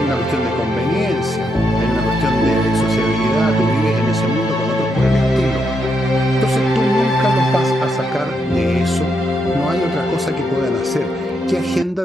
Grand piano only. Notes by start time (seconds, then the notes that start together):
Already playing: F2 C4 G4
1.54 A1
2.41 C#4 E4 A4
4.96 C2
5.82 C4 G4
8.50 F2
9.45 C4 G4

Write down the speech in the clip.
hay una cuestión de conveniencia, hay una cuestión de sociabilidad, tú vives en ese mundo con otros por el estilo. Entonces tú nunca los vas a sacar de eso, no hay otra cosa que puedan hacer. ¿Qué agenda